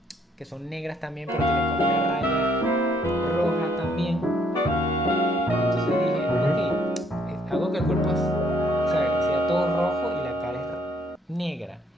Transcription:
1.27 saxophone section A#3 F4 F#4 C#5
1.38 grand piano D#2, saxophone section C#4 F#4 A#4 F5
1.78 grand piano F#3 G#3 C#4 D#4 F4, saxophone section C#4 F#4 A#4 F5
2.21 grand piano C2, saxophone section C4 G4 A#4 E5
2.61 grand piano A#3 C4 E4, saxophone section A#3 E4 G4 C5
3.03 grand piano F2 F3, saxophone section G#3 D#4 F4 B4
3.42 grand piano G#3 D#4 F4, saxophone section G#3 D#4 F4 B4
3.83 grand piano E2
4.22 grand piano F#3 G#3 D4 E4
4.54 saxophone section B3 F#4 G#4 D5
4.65 grand piano D#2, saxophone section C#4 F#4 A#4 F5
5.05 grand piano F#3 G#3 C#4 D#4 F4, saxophone section C#4 F#4 A#4 F5
5.47 grand piano A#1 A#2, saxophone section C#4 F#4 A#4 D#5
5.76 saxophone section C#4 F#4 A#4 D#5
5.87 grand piano F#3 G#3 C#4 D#4 F4, saxophone section A#3 F4 F#4 C#5
6.16 saxophone section C#4 F#4 A#4 D#5
6.29 grand piano A#1
6.70 grand piano F#3 G#3 C#4 D#4 F4
7.11 grand piano A#1
7.52 grand piano F#3 G#3 C#4 D#4 F4
7.79 grand piano D#2
7.85 grand piano D#3
7.89 grand piano F#3
7.94 grand piano G#3, saxophone section C#4 F#4 A#4 D#5
8.00 grand piano C#4
8.04 grand piano F#4
8.34 grand piano G#4
8.41 grand piano C#5
8.49 grand piano F5
8.58 grand piano G#5
8.68 grand piano C#6
8.79 grand piano F6
8.91 grand piano G#6

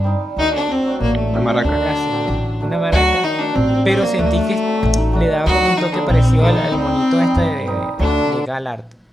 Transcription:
Already playing: upright bass G2
0.04 hammered dulcimer G3 C4 D#4
0.36 upright bass D2, clarinet D#3, hammered dulcimer F#3 A3 D4, violin D#4
0.54 clarinet D3, violin D4
0.69 clarinet C4, violin C4
0.86 hammered dulcimer F#3 A3 D4
1.00 upright bass A1, clarinet A#3, violin A#3
1.17 violin A3, clarinet A3
1.34 hammered dulcimer F#3 A3 D4, violin C4
1.64 upright bass D2, clarinet D3, hammered dulcimer F#3 A3 D4, violin D4
2.11 hammered dulcimer F#3 A3 C4
2.28 upright bass A1
2.60 hammered dulcimer F#3 A3 D4
2.91 upright bass D2, hammered dulcimer F#3 A3 D4, clarinet F#3, violin F#4
3.23 clarinet D#3, violin D#4
3.39 hammered dulcimer F#3 A3 D4, violin D4
3.54 upright bass A1, clarinet C4, violin C4
3.86 hammered dulcimer F#3 A3 D4, clarinet C4, violin C4
4.02 clarinet A#3, violin A#3
4.18 upright bass D2, hammered dulcimer F#3 A3 D4, clarinet A3, violin A3
4.26 violin A#3
4.32 clarinet A3, violin A3
4.66 hammered dulcimer F#3 A3 C4
4.83 upright bass A1
4.97 clarinet D#4
5.13 hammered dulcimer F#3 A3 D4
5.45 upright bass D2, clarinet F#3, hammered dulcimer G3 A#3 D#4, violin F#4
5.77 clarinet D#3, violin D#4
5.92 clarinet D3, hammered dulcimer G3 A#3 D#4, violin D4
6.09 upright bass A#1, violin C4, clarinet C4
6.41 clarinet D3, hammered dulcimer G3 A#3 D#4, violin D4
6.56 clarinet D#3, violin D#4
6.71 upright bass D2, hammered dulcimer G3 C4 D#4, clarinet C4, violin C4
7.19 hammered dulcimer G3 C4 D#4
7.36 upright bass G2
7.66 hammered dulcimer G3 C4 D#4
7.99 upright bass D2, clarinet D3, hammered dulcimer F#3 A3 D4, violin D4

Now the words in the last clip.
Una maraca. Gracias, bro. Una maraca. Pero sentí que le daba como un toque parecido al, al monito este de, de Galart.